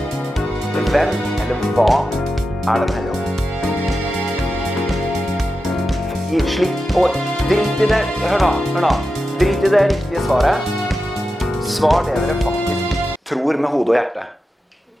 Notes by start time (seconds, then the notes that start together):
Already playing: C#3 D#3 F3 G#3 B3 C#4 D#4 F4 G#4 D#5
0.11 C#3, closed hi-hat
0.24 closed hi-hat
0.35 G#1 D#3 F#3 G#3 B3 D#4 F#4 G#4 B4 F#5, kick, closed hi-hat
0.50 G#1
0.62 G#2, closed hi-hat
0.74 D#3 G#3 B3 F#4, closed hi-hat
0.87 G#1, kick, snare
1.00 closed hi-hat
1.12 G#2, closed hi-hat
1.25 G#2, closed hi-hat
1.38 G#1, kick, closed hi-hat
1.61 G#2 D#3 G#3 B3 F#4, closed hi-hat
1.76 G#2, closed hi-hat
1.88 G#1, kick, snare
2.11 F#1 C#3 F#3 A#3 E4 F5, closed hi-hat
2.18 F4
2.26 closed hi-hat
2.38 kick, closed hi-hat
2.50 F#1
2.63 F#2, closed hi-hat
2.74 C#3 F#3 A#3 F#4, closed hi-hat
2.88 F#1, kick, snare
3.13 F#2 C#4 A#4 F5, closed hi-hat
3.26 F#2, closed hi-hat
3.38 F#1, kick, closed hi-hat
3.62 F#2 C#3 F#3 A3 D#4, closed hi-hat
3.69 A#3
3.76 F#2, closed hi-hat
3.88 F#1, kick, snare
4.14 F#2, closed hi-hat
4.28 closed hi-hat
4.38 F#1 C#3 F#3 A#3 F4, kick, closed hi-hat
4.52 F#1
4.65 F#2, closed hi-hat
4.76 C#3 F#3 A#3 F4, closed hi-hat
4.89 F#1, kick, snare
5.03 closed hi-hat
5.15 F#2, closed hi-hat
5.28 F#2, closed hi-hat
5.40 F#1, kick, closed hi-hat
5.64 F#2 C#3 F#3 A#3 E4, closed hi-hat
5.71 F4
5.77 F#2, closed hi-hat
5.89 F#1, kick, snare
6.03 closed hi-hat
6.14 F#2, open hi-hat
6.28 closed hi-hat
6.38 C#2 C#3 F3 B3 C#4 F4 G#4 F5, kick, closed hi-hat
6.46 D#4
6.53 closed hi-hat
6.64 C#3, closed hi-hat
6.77 closed hi-hat
6.89 C#2, kick, snare
7.02 closed hi-hat
7.14 C#3, closed hi-hat
7.27 closed hi-hat
7.39 C#2 C#3 F3 B3 D#4, kick, closed hi-hat
7.53 closed hi-hat
7.64 C#3, closed hi-hat
7.78 C#3, closed hi-hat
7.90 B1, kick, snare
8.03 closed hi-hat
8.15 C2, open hi-hat
8.28 closed hi-hat
8.40 C#2 C#3 F3 B3 D#4, kick, closed hi-hat
8.53 closed hi-hat
8.66 C#3, closed hi-hat
8.77 closed hi-hat
8.90 C#2, kick, snare
9.03 closed hi-hat
9.15 C#3, closed hi-hat
9.28 closed hi-hat
9.40 C#2 C#3 F3 B3 C#4, kick, closed hi-hat
9.53 closed hi-hat
9.65 C#3, closed hi-hat
9.79 C#3, closed hi-hat
9.90 G1, kick, snare
10.03 closed hi-hat
10.15 G#1 B2 F#3 G#3 A#3 F#4 G#4 F#5, open hi-hat
10.29 closed hi-hat
10.40 kick, closed hi-hat
10.53 closed hi-hat
10.66 G#2, closed hi-hat
10.78 closed hi-hat
10.91 G#1, kick, snare
11.03 closed hi-hat
11.16 G#2, closed hi-hat
11.28 closed hi-hat
11.40 G#1 B2 G#3 A#3 F#4, kick, closed hi-hat
11.54 closed hi-hat
11.65 G#2, closed hi-hat
11.79 G#2, closed hi-hat
11.91 F1, kick, snare
12.04 closed hi-hat
12.14 F#1 A#2 F#3 G#3 A#3 C#4 F4 F5, open hi-hat
12.29 closed hi-hat
12.41 kick, closed hi-hat
12.54 closed hi-hat
12.67 F#2, closed hi-hat
12.79 closed hi-hat
12.91 F#1, kick, snare
13.04 closed hi-hat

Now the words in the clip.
hvem eller hva er Den hellige ånd? Slik, og drit i det Hør nå. hør nå. Drit i det riktige svaret. Svar det dere faktisk tror med hode og hjerte.